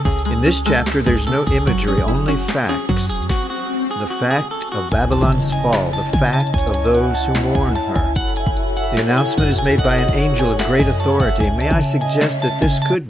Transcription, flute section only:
0, 0, Header, 1, 2, 480
1, 0, Start_track
1, 0, Key_signature, 4, "minor"
1, 0, Tempo, 405405
1, 62, Time_signature, 4, 2, 24, 8
1, 15345, End_track
2, 0, Start_track
2, 0, Title_t, "Flute section"
2, 0, Program_c, 0, 73
2, 5820, Note_on_c, 0, 61, 83
2, 5820, Note_on_c, 0, 73, 79
2, 5820, Note_on_c, 0, 75, 80
2, 5821, Note_on_c, 0, 64, 95
2, 9622, Note_off_c, 0, 61, 0
2, 9622, Note_off_c, 0, 75, 0
2, 9661, Note_on_c, 0, 66, 85
2, 13454, Note_off_c, 0, 64, 0
2, 13463, Note_off_c, 0, 66, 0
2, 13500, Note_on_c, 0, 61, 85
2, 13500, Note_on_c, 0, 75, 78
2, 13500, Note_on_c, 0, 76, 92
2, 15345, Note_off_c, 0, 61, 0
2, 15345, Note_off_c, 0, 73, 0
2, 15345, Note_off_c, 0, 75, 0
2, 15345, Note_off_c, 0, 76, 0
2, 15345, End_track
0, 0, End_of_file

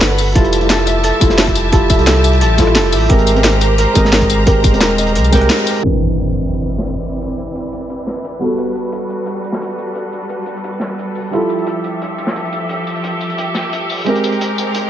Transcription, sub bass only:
0, 0, Header, 1, 2, 480
1, 0, Start_track
1, 0, Key_signature, 0, "major"
1, 0, Tempo, 342857
1, 496, Time_signature, 4, 2, 24, 8
1, 20856, End_track
2, 0, Start_track
2, 0, Title_t, "Sub bass"
2, 0, Program_c, 0, 38
2, 13, Note_on_c, 0, 31, 84
2, 476, Note_off_c, 0, 31, 0
2, 496, Note_on_c, 0, 29, 100
2, 1561, Note_off_c, 0, 29, 0
2, 1696, Note_on_c, 0, 29, 91
2, 2398, Note_off_c, 0, 29, 0
2, 2417, Note_on_c, 0, 29, 102
2, 2761, Note_off_c, 0, 29, 0
2, 2781, Note_on_c, 0, 36, 80
2, 3376, Note_on_c, 0, 33, 84
2, 3397, Note_off_c, 0, 36, 0
2, 3855, Note_on_c, 0, 29, 106
2, 3876, Note_off_c, 0, 33, 0
2, 4095, Note_on_c, 0, 33, 90
2, 4116, Note_off_c, 0, 29, 0
2, 4313, Note_off_c, 0, 33, 0
2, 4338, Note_on_c, 0, 32, 101
2, 5402, Note_off_c, 0, 32, 0
2, 5537, Note_on_c, 0, 32, 93
2, 6238, Note_off_c, 0, 32, 0
2, 6256, Note_on_c, 0, 32, 99
2, 6601, Note_off_c, 0, 32, 0
2, 6621, Note_on_c, 0, 27, 81
2, 7216, Note_on_c, 0, 36, 84
2, 7237, Note_off_c, 0, 27, 0
2, 7678, Note_off_c, 0, 36, 0
2, 20856, End_track
0, 0, End_of_file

